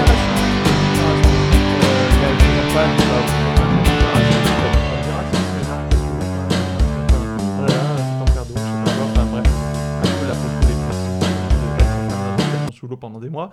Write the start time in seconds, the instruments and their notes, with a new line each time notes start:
Already playing: overdriven electric guitar D4
0.07 picked electric bass G1, steel-string acoustic guitar G2 D3 G3 B3 D4 G4, tonewheel organ G4 B4 D5, kick, crash, shaker
0.36 picked electric bass G1, crash, shaker
0.51 shaker
0.64 picked electric bass G1, steel-string acoustic guitar G3 B3 D4 G4, snare, crash, shaker
0.95 picked electric bass G1, crash, shaker
1.23 picked electric bass G1, kick, crash, shaker
1.51 overdriven electric guitar G2 D3, picked electric bass G2, steel-string acoustic guitar G3 B3 D4 G4, kick, crash, shaker
1.69 shaker
1.80 overdriven electric guitar G2 D3, picked electric bass G2, steel-string acoustic guitar G3 B3 D4 G4, snare, crash, shaker
2.10 picked electric bass C#2, steel-string acoustic guitar G3 B3 D4 G4, kick, crash, shaker
2.26 shaker
2.39 picked electric bass D2, steel-string acoustic guitar D3 F#3 A3 D4 F#4, tonewheel organ F#4 A4 D5, kick, crash, shaker
2.69 picked electric bass D2, crash, shaker
2.98 picked electric bass D2, steel-string acoustic guitar F#3 A3 D4 F#4, snare, crash, shaker
3.27 picked electric bass D2, crash, shaker
3.57 picked electric bass A1, kick, shaker
3.71 high tom
3.85 overdriven electric guitar D3, steel-string acoustic guitar A3 D4 F#4, kick, shaker
4.00 kick, shaker
4.14 picked electric bass D2, overdriven electric guitar D3, steel-string acoustic guitar F#3 A3, mid tom, shaker
4.18 steel-string acoustic guitar D4 F#4
4.30 snare
4.44 picked electric bass D2, steel-string acoustic guitar A3 D4 F#4, snare, shaker
4.58 floor tom, shaker
4.73 picked electric bass D2, kick, crash
5.03 open hi-hat
5.32 picked electric bass F#2, snare, open hi-hat
5.62 picked electric bass D2, open hi-hat
5.91 picked electric bass D2, kick, open hi-hat
6.21 picked electric bass F#2, open hi-hat
6.50 snare, open hi-hat
6.79 picked electric bass D2, kick, open hi-hat
7.08 picked electric bass A2, kick, open hi-hat
7.39 picked electric bass G2, open hi-hat
7.68 picked electric bass D3, snare, open hi-hat
7.97 picked electric bass C3, open hi-hat
8.27 muted picked electric bass stroke, kick, open hi-hat
8.56 picked electric bass A2, open hi-hat
8.86 snare, open hi-hat
9.15 kick, open hi-hat
9.45 picked electric bass D2, kick, open hi-hat
9.74 open hi-hat
10.03 picked electric bass F#2, snare, open hi-hat
10.32 picked electric bass D2, open hi-hat
10.62 picked electric bass D2, kick, open hi-hat
10.91 picked electric bass F#2, open hi-hat
11.21 snare, open hi-hat
11.50 picked electric bass D2, kick, open hi-hat
11.79 picked electric bass A2, kick, open hi-hat
12.09 picked electric bass G2, open hi-hat
12.38 picked electric bass D3, snare, open hi-hat